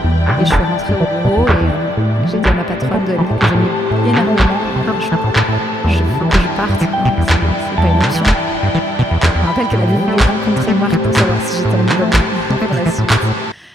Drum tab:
CP |-xx---x-|--x---x-|-xx---x-|--x---x-|

CP |-xx---x-|--x---x-|-xx---x-|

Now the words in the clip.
Et je suis rentrée au bureau et euh, j'ai dit à ma patronne d'OMD que j'aimais énormément. Voilà, je, il faut que je parte. C'est, c'est pas une option. Et je me rappelle qu'elle avait voulu rencontrer Marc pour savoir si j'étais en bonne main pour la suite.